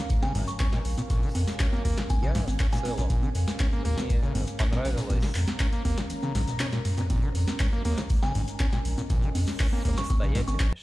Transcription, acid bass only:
0, 0, Header, 1, 2, 480
1, 0, Start_track
1, 0, Key_signature, -5, "minor"
1, 0, Tempo, 500000
1, 1056, Time_signature, 4, 2, 24, 8
1, 10298, End_track
2, 0, Start_track
2, 0, Title_t, "Acid bass"
2, 0, Program_c, 0, 38
2, 218, Note_on_c, 0, 49, 76
2, 316, Note_off_c, 0, 49, 0
2, 336, Note_on_c, 0, 44, 103
2, 403, Note_off_c, 0, 44, 0
2, 576, Note_on_c, 0, 61, 99
2, 643, Note_off_c, 0, 61, 0
2, 698, Note_on_c, 0, 46, 79
2, 763, Note_off_c, 0, 46, 0
2, 938, Note_on_c, 0, 46, 76
2, 977, Note_off_c, 0, 46, 0
2, 1057, Note_on_c, 0, 46, 88
2, 1178, Note_on_c, 0, 51, 81
2, 1192, Note_off_c, 0, 46, 0
2, 1243, Note_off_c, 0, 51, 0
2, 1536, Note_on_c, 0, 61, 107
2, 1603, Note_off_c, 0, 61, 0
2, 1657, Note_on_c, 0, 58, 80
2, 1755, Note_off_c, 0, 58, 0
2, 1776, Note_on_c, 0, 58, 97
2, 1897, Note_on_c, 0, 46, 81
2, 1911, Note_off_c, 0, 58, 0
2, 1936, Note_off_c, 0, 46, 0
2, 2137, Note_on_c, 0, 49, 80
2, 2235, Note_off_c, 0, 49, 0
2, 2256, Note_on_c, 0, 44, 100
2, 2323, Note_off_c, 0, 44, 0
2, 2496, Note_on_c, 0, 61, 106
2, 2563, Note_off_c, 0, 61, 0
2, 2616, Note_on_c, 0, 46, 82
2, 2682, Note_off_c, 0, 46, 0
2, 2857, Note_on_c, 0, 46, 78
2, 2897, Note_off_c, 0, 46, 0
2, 2976, Note_on_c, 0, 46, 88
2, 3098, Note_on_c, 0, 51, 76
2, 3112, Note_off_c, 0, 46, 0
2, 3163, Note_off_c, 0, 51, 0
2, 3457, Note_on_c, 0, 61, 103
2, 3523, Note_off_c, 0, 61, 0
2, 3578, Note_on_c, 0, 58, 80
2, 3676, Note_off_c, 0, 58, 0
2, 3697, Note_on_c, 0, 58, 99
2, 3818, Note_on_c, 0, 46, 82
2, 3832, Note_off_c, 0, 58, 0
2, 3857, Note_off_c, 0, 46, 0
2, 4058, Note_on_c, 0, 49, 75
2, 4156, Note_off_c, 0, 49, 0
2, 4177, Note_on_c, 0, 44, 99
2, 4243, Note_off_c, 0, 44, 0
2, 4417, Note_on_c, 0, 61, 100
2, 4483, Note_off_c, 0, 61, 0
2, 4538, Note_on_c, 0, 46, 80
2, 4603, Note_off_c, 0, 46, 0
2, 4778, Note_on_c, 0, 46, 84
2, 4817, Note_off_c, 0, 46, 0
2, 4897, Note_on_c, 0, 46, 90
2, 5018, Note_on_c, 0, 51, 79
2, 5033, Note_off_c, 0, 46, 0
2, 5083, Note_off_c, 0, 51, 0
2, 5377, Note_on_c, 0, 61, 104
2, 5443, Note_off_c, 0, 61, 0
2, 5498, Note_on_c, 0, 58, 77
2, 5596, Note_off_c, 0, 58, 0
2, 5616, Note_on_c, 0, 58, 98
2, 5738, Note_on_c, 0, 46, 76
2, 5752, Note_off_c, 0, 58, 0
2, 5777, Note_off_c, 0, 46, 0
2, 5977, Note_on_c, 0, 49, 77
2, 6075, Note_off_c, 0, 49, 0
2, 6096, Note_on_c, 0, 44, 107
2, 6163, Note_off_c, 0, 44, 0
2, 6336, Note_on_c, 0, 61, 101
2, 6403, Note_off_c, 0, 61, 0
2, 6458, Note_on_c, 0, 46, 75
2, 6523, Note_off_c, 0, 46, 0
2, 6697, Note_on_c, 0, 46, 77
2, 6737, Note_off_c, 0, 46, 0
2, 6816, Note_on_c, 0, 46, 90
2, 6937, Note_on_c, 0, 51, 80
2, 6951, Note_off_c, 0, 46, 0
2, 7002, Note_off_c, 0, 51, 0
2, 7296, Note_on_c, 0, 61, 105
2, 7363, Note_off_c, 0, 61, 0
2, 7417, Note_on_c, 0, 58, 81
2, 7515, Note_off_c, 0, 58, 0
2, 7536, Note_on_c, 0, 58, 98
2, 7657, Note_on_c, 0, 46, 81
2, 7671, Note_off_c, 0, 58, 0
2, 7696, Note_off_c, 0, 46, 0
2, 7897, Note_on_c, 0, 49, 75
2, 7995, Note_off_c, 0, 49, 0
2, 8016, Note_on_c, 0, 44, 101
2, 8083, Note_off_c, 0, 44, 0
2, 8256, Note_on_c, 0, 61, 103
2, 8323, Note_off_c, 0, 61, 0
2, 8377, Note_on_c, 0, 46, 76
2, 8443, Note_off_c, 0, 46, 0
2, 8618, Note_on_c, 0, 46, 81
2, 8657, Note_off_c, 0, 46, 0
2, 8736, Note_on_c, 0, 46, 86
2, 8857, Note_on_c, 0, 51, 75
2, 8872, Note_off_c, 0, 46, 0
2, 8923, Note_off_c, 0, 51, 0
2, 9217, Note_on_c, 0, 61, 106
2, 9283, Note_off_c, 0, 61, 0
2, 9338, Note_on_c, 0, 58, 79
2, 9436, Note_off_c, 0, 58, 0
2, 9457, Note_on_c, 0, 58, 103
2, 9578, Note_on_c, 0, 46, 76
2, 9592, Note_off_c, 0, 58, 0
2, 9617, Note_off_c, 0, 46, 0
2, 9818, Note_on_c, 0, 49, 78
2, 9916, Note_off_c, 0, 49, 0
2, 9937, Note_on_c, 0, 44, 106
2, 10003, Note_off_c, 0, 44, 0
2, 10177, Note_on_c, 0, 61, 107
2, 10243, Note_off_c, 0, 61, 0
2, 10298, End_track
0, 0, End_of_file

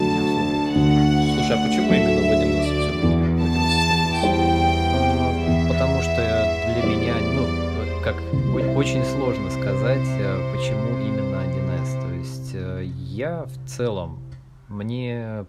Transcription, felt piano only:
0, 0, Header, 1, 2, 480
1, 0, Start_track
1, 0, Tempo, 763359
1, 463, Time_signature, 6, 3, 24, 8
1, 1904, Tempo, 795756
1, 2864, Tempo, 845070
1, 3344, Tempo, 896861
1, 3824, Tempo, 946372
1, 4304, Tempo, 993377
1, 7872, End_track
2, 0, Start_track
2, 0, Title_t, "Felt piano"
2, 0, Program_c, 0, 0
2, 0, Control_c, 0, 64, 127
2, 0, Note_on_c, 0, 38, 37
2, 0, Note_on_c, 0, 54, 30
2, 0, Note_on_c, 0, 66, 29
2, 0, Note_on_c, 0, 69, 35
2, 441, Note_off_c, 0, 54, 0
2, 443, Note_off_c, 0, 66, 0
2, 444, Note_off_c, 0, 69, 0
2, 474, Note_off_c, 0, 38, 0
2, 474, Note_on_c, 0, 38, 42
2, 475, Control_c, 0, 64, 0
2, 584, Control_c, 0, 64, 127
2, 1167, Note_off_c, 0, 38, 0
2, 1193, Note_on_c, 0, 54, 36
2, 1194, Note_on_c, 0, 69, 38
2, 1198, Note_on_c, 0, 66, 36
2, 1884, Note_off_c, 0, 54, 0
2, 1885, Note_off_c, 0, 69, 0
2, 1886, Note_off_c, 0, 66, 0
2, 1904, Note_on_c, 0, 40, 49
2, 1915, Control_c, 0, 64, 0
2, 2010, Control_c, 0, 64, 127
2, 2598, Note_off_c, 0, 40, 0
2, 2626, Note_on_c, 0, 55, 37
2, 2628, Note_on_c, 0, 64, 34
2, 2630, Note_on_c, 0, 72, 36
2, 3324, Note_off_c, 0, 55, 0
2, 3325, Note_off_c, 0, 64, 0
2, 3326, Note_off_c, 0, 72, 0
2, 3348, Note_on_c, 0, 40, 36
2, 3355, Control_c, 0, 64, 0
2, 3467, Control_c, 0, 64, 127
2, 4041, Note_off_c, 0, 40, 0
2, 4063, Note_on_c, 0, 55, 27
2, 4063, Note_on_c, 0, 64, 25
2, 4065, Note_on_c, 0, 72, 28
2, 4776, Note_off_c, 0, 55, 0
2, 4776, Note_off_c, 0, 64, 0
2, 4777, Note_off_c, 0, 72, 0
2, 4798, Note_on_c, 0, 36, 27
2, 4805, Control_c, 0, 64, 0
2, 4828, Note_on_c, 0, 48, 24
2, 4860, Note_on_c, 0, 55, 27
2, 4894, Note_on_c, 0, 64, 26
2, 4921, Control_c, 0, 64, 127
2, 4930, Note_on_c, 0, 72, 27
2, 4963, Note_on_c, 0, 76, 27
2, 6926, Note_off_c, 0, 36, 0
2, 6941, Note_off_c, 0, 48, 0
2, 6958, Note_off_c, 0, 55, 0
2, 6975, Note_off_c, 0, 64, 0
2, 6992, Note_off_c, 0, 72, 0
2, 7009, Note_off_c, 0, 76, 0
2, 7674, Control_c, 0, 64, 0
2, 7872, End_track
0, 0, End_of_file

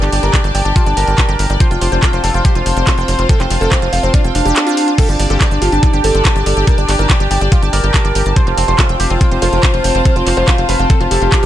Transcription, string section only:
0, 0, Header, 1, 2, 480
1, 0, Start_track
1, 0, Tempo, 422535
1, 1822, Time_signature, 4, 2, 24, 8
1, 13014, End_track
2, 0, Start_track
2, 0, Title_t, "String section"
2, 0, Program_c, 0, 48
2, 0, Note_on_c, 0, 62, 75
2, 0, Note_on_c, 0, 67, 92
2, 0, Note_on_c, 0, 74, 92
2, 0, Note_on_c, 0, 79, 77
2, 1822, Note_on_c, 0, 60, 81
2, 1900, Note_on_c, 0, 65, 86
2, 2288, Note_on_c, 0, 72, 85
2, 2643, Note_off_c, 0, 79, 0
2, 2661, Note_on_c, 0, 77, 78
2, 3055, Note_off_c, 0, 67, 0
2, 3357, Note_off_c, 0, 74, 0
2, 3358, Note_off_c, 0, 62, 0
2, 5662, Note_on_c, 0, 62, 76
2, 5856, Note_on_c, 0, 67, 93
2, 6018, Note_on_c, 0, 79, 77
2, 6170, Note_on_c, 0, 74, 87
2, 6374, Note_off_c, 0, 65, 0
2, 6457, Note_off_c, 0, 72, 0
2, 7198, Note_off_c, 0, 60, 0
2, 7198, Note_off_c, 0, 77, 0
2, 9502, Note_on_c, 0, 60, 94
2, 9568, Note_on_c, 0, 65, 97
2, 9599, Note_on_c, 0, 77, 79
2, 10054, Note_on_c, 0, 72, 90
2, 10147, Note_off_c, 0, 79, 0
2, 10222, Note_off_c, 0, 62, 0
2, 10467, Note_off_c, 0, 67, 0
2, 10700, Note_off_c, 0, 74, 0
2, 13014, Note_off_c, 0, 60, 0
2, 13014, Note_off_c, 0, 65, 0
2, 13014, Note_off_c, 0, 72, 0
2, 13014, Note_off_c, 0, 77, 0
2, 13014, End_track
0, 0, End_of_file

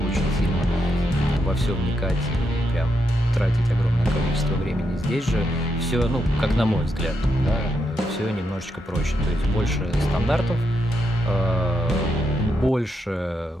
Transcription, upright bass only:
0, 0, Header, 1, 3, 480
1, 0, Start_track
1, 0, Key_signature, -1, "minor"
1, 0, Tempo, 978953
1, 1030, Time_signature, 4, 2, 24, 8
1, 6221, End_track
2, 0, Start_track
2, 0, Title_t, "Upright bass"
2, 0, Program_c, 0, 32
2, 0, Note_on_c, 0, 31, 94
2, 54, Note_off_c, 0, 31, 0
2, 72, Note_on_c, 0, 26, 91
2, 183, Note_off_c, 0, 26, 0
2, 192, Note_on_c, 0, 28, 93
2, 303, Note_off_c, 0, 28, 0
2, 309, Note_on_c, 0, 29, 100
2, 533, Note_off_c, 0, 29, 0
2, 542, Note_on_c, 0, 26, 95
2, 658, Note_off_c, 0, 26, 0
2, 670, Note_on_c, 0, 36, 95
2, 782, Note_off_c, 0, 36, 0
2, 788, Note_on_c, 0, 34, 89
2, 1012, Note_off_c, 0, 34, 0
2, 1028, Note_on_c, 0, 26, 93
2, 1140, Note_off_c, 0, 26, 0
2, 1151, Note_on_c, 0, 34, 91
2, 1971, Note_off_c, 0, 34, 0
2, 1988, Note_on_c, 0, 26, 98
2, 2212, Note_off_c, 0, 26, 0
2, 2222, Note_on_c, 0, 26, 83
2, 2449, Note_off_c, 0, 26, 0
2, 2587, Note_on_c, 0, 28, 90
2, 3049, Note_off_c, 0, 28, 0
2, 3070, Note_on_c, 0, 26, 95
2, 3181, Note_off_c, 0, 26, 0
2, 3188, Note_on_c, 0, 33, 99
2, 3301, Note_off_c, 0, 33, 0
2, 3310, Note_on_c, 0, 26, 81
2, 3422, Note_off_c, 0, 26, 0
2, 3426, Note_on_c, 0, 26, 83
2, 3539, Note_off_c, 0, 26, 0
2, 3550, Note_on_c, 0, 36, 102
2, 3662, Note_off_c, 0, 36, 0
2, 3669, Note_on_c, 0, 26, 98
2, 3781, Note_off_c, 0, 26, 0
2, 4395, Note_on_c, 0, 26, 81
2, 4504, Note_off_c, 0, 26, 0
2, 4515, Note_on_c, 0, 26, 86
2, 4624, Note_off_c, 0, 26, 0
2, 4630, Note_on_c, 0, 34, 99
2, 4742, Note_off_c, 0, 34, 0
2, 4757, Note_on_c, 0, 26, 80
2, 4865, Note_off_c, 0, 26, 0
2, 4871, Note_on_c, 0, 26, 97
2, 4982, Note_off_c, 0, 26, 0
2, 4996, Note_on_c, 0, 34, 96
2, 5814, Note_off_c, 0, 34, 0
2, 5830, Note_on_c, 0, 26, 104
2, 6053, Note_off_c, 0, 26, 0
2, 6077, Note_on_c, 0, 26, 87
2, 6221, Note_off_c, 0, 26, 0
2, 6221, End_track
3, 0, Start_track
3, 0, Title_t, "Muted upright bass strokes"
3, 2469, Note_on_c, 9, 29, 41
3, 2518, Note_off_c, 9, 29, 0
3, 6221, End_track
0, 0, End_of_file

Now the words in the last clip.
очень сильно во все вникать и прям тратить огромное количество времени. Здесь же все, ну, как на мой взгляд, да, все немножечко проще. То есть больше стандартов, э, больше